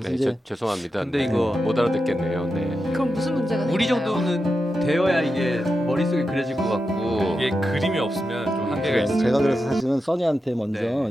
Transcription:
1.19 C3
1.53 E3 C4
1.86 E3 C4
2.19 E3 C4
2.51 G2
2.84 E3 C4
3.17 E3 C4
3.50 E3 C4
3.80 C3
4.14 F3 D4
4.44 F3 D4
4.74 F3 D4
5.06 C3
5.36 F3 D4
5.65 F3 D4
5.96 F3 D4
6.27 C3
6.58 G3 E4
6.88 G3 E4
7.20 G3 E4
7.51 G2
7.82 G3 E4
8.15 G3 E4
8.46 G3 E4
8.76 C3
9.09 A3 F4
9.39 A3 F4
9.71 A3 F4

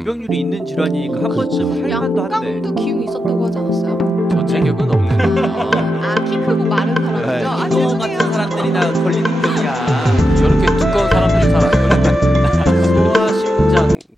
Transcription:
0.28 F3 C4 D4 A4 F5
0.60 G4 E5
0.77 F3 C4 D4 F4 A4 D5
1.09 E4 C5
1.21 F3 C4 D4 A4
1.40 E4 C5
1.52 F3 C4 D4 A4
1.71 C4 A4
1.84 B3 G4
2.01 F3 C4 D4 A4
2.15 C4 A4
2.46 C4 A4
2.63 B3 G4
2.76 F3 A3 E4 G4 A4 F5
3.07 G4 E5
3.25 F3 A3 E4 F4 G4 D5
3.56 E4 C5
3.69 F3 A3 E4 G4
3.87 E4 C5
4.00 F3 A3 E4 G4, high tom
4.18 C4 A4
4.31 B3 G4, mid tom
4.48 F3 A3 E4 G4
4.62 C4 A4, mid tom
4.80 mid tom
4.93 C4 A4, floor tom
5.11 B3 G4, floor tom
5.23 E3 A3 C4 G4 E5, riser
5.55 G4 E5
5.72 E3 A3 C4 F4 G4 D5, cross-stick
6.04 E4 C5
6.16 E3 A3 C4 G4, cross-stick
6.34 E4 C5
6.47 E3 A3 C4 G4
6.65 C4 A4
6.78 B3 G4, cross-stick
6.96 E3 A3 C4 G4, cross-stick
7.09 C4 A4
7.40 C4 A4
7.58 B3 G4
7.71 E3 A3 C4 G4 B4 E5, shaker
7.89 shaker
8.02 G4 E5, shaker
8.20 E3 A3 C4 F4 G4 D5, cross-stick, shaker
8.33 shaker
8.51 E4 C5, shaker
8.64 E3 A3 C4 G4
8.82 E4 C5, cross-stick, shaker
8.94 E3 A3 C4 G4, shaker
9.13 C4 A4, shaker
9.25 B3 G4, cross-stick
9.43 E3 A3 C4 G4, cross-stick, shaker
9.57 C4 A4, high tom, shaker
9.75 shaker
9.88 C4 A4, mid tom, shaker
10.05 B3 G4, floor tom, shaker
10.18 D2 F3 C4 D4 A4, impact, low conga, shaker
10.36 shaker
10.49 B3 G4, low conga
10.67 F3 C4 D4 A4, cross-stick, shaker
10.80 E5, high bongo, shaker
10.98 E4 C5, shaker
11.11 A1 F3 C4 D4 A4, cross-stick
11.29 F4 D5, shaker
11.42 F3 C4 D4 A4 D5, low conga, shaker
11.60 low bongo, shaker
11.73 C2 E4 C5, cross-stick, low bongo, shaker
11.91 F3 C4 D4 A4, cross-stick, shaker
12.04 F4 C5 D5, high bongo, shaker
12.22 C2 F3 C4 D4 A4, shaker
12.34 F4 D5, low bongo
12.53 E2, shaker
12.66 F2 G3 C4 E4 F4 A4 C5, low conga, shaker
12.84 shaker
12.97 B3 G4, low conga
13.15 G3 C4 E4 F4 A4, cross-stick, shaker
13.28 A4, high bongo, shaker
13.46 E4 C5, shaker
13.58 D2 G3 E4 F4 A4
13.77 F4 D5, cross-stick, shaker
13.89 G3 E4 F4 A4, low conga, shaker

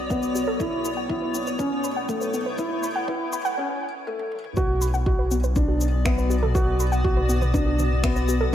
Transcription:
Already playing: B1 B3 F#4 C#5 D5
0.10 B3 E5, kick, shaker
0.23 B4, shaker
0.35 F#4, shaker
0.47 A4
0.59 B1 A3 E4 B4, kick, shaker
0.85 B5, shaker
0.97 F#5
1.09 E4, kick
1.22 B4
1.34 B3 E4, shaker
1.47 B4, shaker
1.59 C#4 B4, kick, shaker
1.84 B5, shaker
1.96 F#5
2.09 A3, kick, shaker
2.21 B4, shaker
2.33 B3, shaker
2.46 B4
2.58 E4 B4, kick, shaker
2.83 B5, shaker
2.96 F#5
3.08 E4 B4, kick
3.33 B5, shaker
3.45 F#5, shaker
3.57 C#4
4.07 A3, high tom
4.19 high tom
4.32 mid tom
4.44 mid tom
4.57 B1 B3 F#4 B4, kick, shaker
4.81 D5 B5, shaker
4.94 F#4 F#5, shaker
5.06 F#4, kick
5.19 B4
5.31 B3, shaker
5.44 B4, shaker
5.56 D4 B4, kick, shaker
5.68 F#4
5.81 shaker
6.05 B3 E5, finger snap, kick, shaker
6.18 B4, shaker
6.30 F#4, shaker
6.43 A4, mid tom
6.55 F#4 B4, kick, shaker
6.80 B5, shaker
6.92 F#5, shaker
7.04 F#4, kick
7.17 B4, mid tom
7.29 B3, shaker
7.42 B4, mid tom, shaker
7.54 D4 B4, kick, shaker
7.66 F#4
7.79 mid tom, shaker
8.04 B3 E5, finger snap, kick, shaker
8.16 B4, shaker
8.28 F#4, shaker
8.41 A4

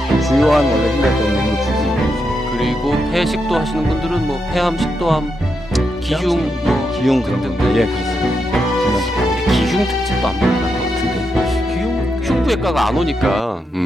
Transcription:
Already playing: C2 G4 G5 G6
0.09 C2 C3 E3 E4 C5 E5, taiko
0.41 E5 F#6, taiko low-mid
0.72 C2 C3 E4
1.03 C2 C3 G3 E4 G5 G6, taiko
1.35 C2 C3 D4
1.66 C2 C3 A3 E4 A5
1.97 D1 D2 B2 D3 F#3 D4 B4 B5, taiko
2.29 A4, taiko low-mid
2.59 D2 D3 D4 C5
2.90 D2 D3 A3 D4 D5 A5, taiko
3.22 D2 D3 C4 E5
3.53 D2 D3 D4 F#5 F#6
3.84 D2 D3 F#3 D4 F#5 A5, taiko
4.16 taiko low-mid
4.48 D2 D3 D4
4.79 D2 D3 D4, taiko high
5.10 D2 D3 C4, taiko mid
5.40 D2 D3 D4 E4 E5, taiko low
5.72 B1 B2 F#3 D4 F#4 D5, taiko
6.35 B1 B2 D4 F#4
6.66 B1 B2 D4 F#4 A5, taiko
6.97 B1 B2 D4 F#4
7.28 B1 B2 D4 F#4
7.59 B1 B2 D4 F#4 F#5, taiko
7.91 taiko rim
8.22 B1 B2 D4 F#4
8.53 B1 B2 F#3 D4 B4 G5 B5, taiko
8.85 B1 B2 F#3 D4
9.16 B1 B2 F#3 D4 A4 A5
9.47 B1 B2 G3 B3 E4 G4 G5, taiko
10.09 B1 B2 B3 E4
10.41 B1 B2 B3 E4 F#4 F#5, taiko
10.72 B1 B2 B3 E4
11.04 B1 B2 B3 E4
11.35 B1 B2 B3 E4 F#4 E5 F#5, taiko
11.97 B1 B2 B3 E4
12.28 B1 B2 B3 E4 E5, taiko
12.59 B1 B2 B3 E4
12.91 B1 B2 B3 E4 F#4 F#5, taiko rim
13.22 C2 C3 G3 E4 E5, taiko

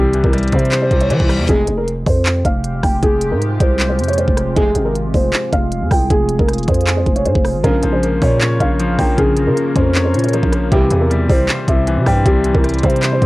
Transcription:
Already playing: C2 C3 E3 G3 C4 G4 C5
0.13 E3, closed hi-hat
0.24 C2 A#4, kick
0.33 G3, cross-stick, closed hi-hat
0.38 closed hi-hat
0.43 closed hi-hat
0.48 closed hi-hat
0.52 C3 C4 C5, kick, closed hi-hat
0.59 closed hi-hat
0.65 closed hi-hat
0.72 C5, clap, closed hi-hat, reverse cymbal
0.82 C5
0.91 C2 C3, kick, closed hi-hat
1.01 C#5, closed hi-hat
1.10 E3 C5, closed hi-hat
1.20 C2, kick
1.29 G3, cross-stick, open hi-hat
1.39 E2
1.49 F1 F2 C3 G#3 F4 G4 G#4, kick, closed hi-hat
1.67 F1, closed hi-hat
1.77 A#4
1.88 closed hi-hat
2.06 F2 C5, kick, open hi-hat
2.26 clap, closed hi-hat
2.45 F1 F5, kick, closed hi-hat
2.64 closed hi-hat
2.83 F1 G5, kick, cross-stick, open hi-hat
3.03 F1 G#4, kick, closed hi-hat
3.21 closed hi-hat
3.31 G#2 A#4
3.42 closed hi-hat
3.60 C2 C5, kick, closed hi-hat
3.79 clap, closed hi-hat
3.89 C5
3.99 F2, closed hi-hat
4.04 closed hi-hat
4.08 C#5, closed hi-hat
4.13 closed hi-hat
4.18 C5, closed hi-hat
4.28 F1, kick
4.37 cross-stick, closed hi-hat
4.56 F1 F2 C3 G#3 G#4, kick, closed hi-hat
4.75 G#1, closed hi-hat
4.85 A#4
4.95 closed hi-hat
5.14 F1 C5, kick, open hi-hat
5.33 clap, closed hi-hat
5.53 F1 F5, kick, closed hi-hat
5.72 closed hi-hat
5.82 F2
5.91 C2 G5, kick, cross-stick, open hi-hat
6.10 F1 G#4, kick, closed hi-hat
6.29 closed hi-hat
6.39 F1 A#4, kick
6.48 cross-stick, closed hi-hat
6.53 closed hi-hat
6.58 closed hi-hat
6.63 closed hi-hat
6.68 F2 C5, kick, closed hi-hat
6.74 closed hi-hat
6.81 closed hi-hat
6.87 clap, closed hi-hat
6.97 C5
7.06 F1, kick, closed hi-hat
7.16 C#5, closed hi-hat
7.26 G#2 C5, closed hi-hat
7.35 F1, kick
7.45 cross-stick, open hi-hat
7.54 G#1
7.64 A#1 C#2 A#2 C#3 F3 A#3 A#4, kick, closed hi-hat
7.83 A#1 F3, closed hi-hat
7.93 C5
8.03 A#3, closed hi-hat
8.22 A#2 C#4 C#5, kick, open hi-hat
8.41 C#5, clap, closed hi-hat
8.60 A#1 C#3 F5, kick, closed hi-hat
8.79 F3, closed hi-hat
8.99 A#1 A#3 G5, kick, cross-stick, open hi-hat
9.18 A#1 C#3 G#4, kick, closed hi-hat
9.37 F3, closed hi-hat
9.47 C#3 A#4
9.56 A#3, closed hi-hat
9.76 F2 C#4 C5, kick, closed hi-hat
9.95 C#5, clap, closed hi-hat
10.05 C5
10.14 A#2 C#3, closed hi-hat
10.19 closed hi-hat
10.24 C#5, closed hi-hat
10.29 closed hi-hat
10.33 F3 A#4, closed hi-hat
10.43 A#1, kick
10.52 A#3, cross-stick, closed hi-hat
10.72 C2 G2 C3 E3 G3 E4 G4 C5, kick, closed hi-hat
10.90 E2 E3, closed hi-hat
11.01 A#4
11.10 G3, closed hi-hat
11.29 C2 C4 C5, kick, open hi-hat
11.49 C5, clap, closed hi-hat
11.68 C2 C3 E5, kick, closed hi-hat
11.87 E3, closed hi-hat
11.97 C3
12.06 G2 G3 G5, kick, cross-stick, open hi-hat
12.26 C2 C3 G4, kick, closed hi-hat
12.44 E3, closed hi-hat
12.55 C2 A#4, kick
12.64 G3, cross-stick, closed hi-hat
12.69 closed hi-hat
12.74 closed hi-hat
12.79 closed hi-hat
12.83 C3 C4 C5, kick, closed hi-hat
12.90 closed hi-hat
12.96 closed hi-hat
13.03 C5, clap, closed hi-hat
13.13 C5
13.22 C2 C3, kick, closed hi-hat

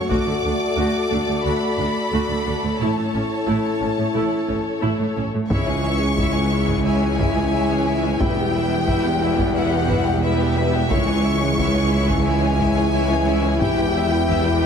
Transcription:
Already playing: A3 F#4 C#5
0.09 D2 A3 F#4 A4 D5 D6, taiko
0.26 D2 A3
0.43 D2 A3 D4
0.77 D2 A3 F#4
1.11 D2 A3 D4
1.28 D2 A3
1.44 D2 A3 F#4 B5
1.78 D2 A3 D4
2.11 D2 A3 F#4
2.28 D2 A3
2.46 D2 A3 D4
2.63 D2 A3
2.80 A1 A2 A3 C#4 E4 C#5 A5
2.96 A2 A3
3.14 A1 A2 A3 C#4
3.47 A1 A2 A3 E4
3.81 A1 A2 A3 C#4
3.98 A2 A3
4.14 A1 A2 A3 E4
4.48 A1 A2 A3 C#4
4.81 A1 A2 A3 E4
4.99 A2 A3
5.17 A1 A2 A3 C#4
5.33 A2 A3
5.49 C#2 C#3 E3 G#3 E4 C#5 E5 C#6, taiko
5.67 E3 C#4 G#4 C#5
5.84 G#3 E4 C#5 E5
6.00 E3 C#4 G#4 C#5
6.17 G#3 E4 C#5 E5, taiko
6.33 E3 C#4 G#4 C#5
6.51 G#3 E4 C#5 E5
6.67 E3 C#4 G#4 C#5, taiko
6.84 G#3 E4 C#5 E5 G#5
7.02 E3 C#4 G#4 C#5
7.18 G#3 E4 C#5 E5, taiko
7.36 E3 C#4 G#4 C#5
7.52 G#3 E4 C#5 E5
7.68 E3 C#4 G#4 C#5
7.86 G#3 E4 C#5 E5
8.02 E3 C#4 G#4 C#5
8.19 E1 E2 B2 G3 E4 B4 E5 G5, taiko
8.36 E3 B3 G4 G5
8.52 G3 E4 B4 E5
8.69 E3 B3 G4 G5
8.87 G3 E4 B4 E5, taiko
9.05 E3 B3 G4 G5
9.21 G3 E4 B4 E5
9.38 E3 B3 G4 G5, taiko
9.54 G3 E4 B4 E5 F#5
9.71 E3 B3 G4 G5
9.89 G3 E4 B4 E5, taiko
10.05 E3 B3 G4 G5
10.22 G3 E4 B4 E5
10.39 E3 B3 G4 G5
10.56 G3 E4 B4 E5
10.73 E3 B3 G4 G5
10.89 C#2 C#3 E3 G#3 E4 C#5 E5 C#6, taiko
11.07 E3 C#4 G#4 C#5
11.24 G#3 E4 C#5 E5
11.40 E3 C#4 G#4 C#5
11.57 G#3 E4 C#5 E5, taiko
11.74 E3 C#4 G#4 C#5
11.91 G#3 E4 C#5 E5
12.07 E3 C#4 G#4 C#5, taiko
12.24 G#3 E4 C#5 E5 G#5
12.42 E3 C#4 G#4 C#5
12.58 G#3 E4 C#5 E5, taiko
12.75 E3 C#4 G#4 C#5
12.91 G#3 E4 C#5 E5
13.08 E3 C#4 G#4 C#5
13.25 G#3 E4 C#5 E5
13.42 E3 C#4 G#4 C#5
13.58 E1 E2 G3 B3 E4 G4 E5 G5, taiko
13.62 B2
13.75 E3 E4 G4 G5
13.92 G3 E4 G4 E5
14.09 E3 E4 G4 G5
14.26 G3 E4 G4 E5, taiko
14.44 E3 E4 G4 G5

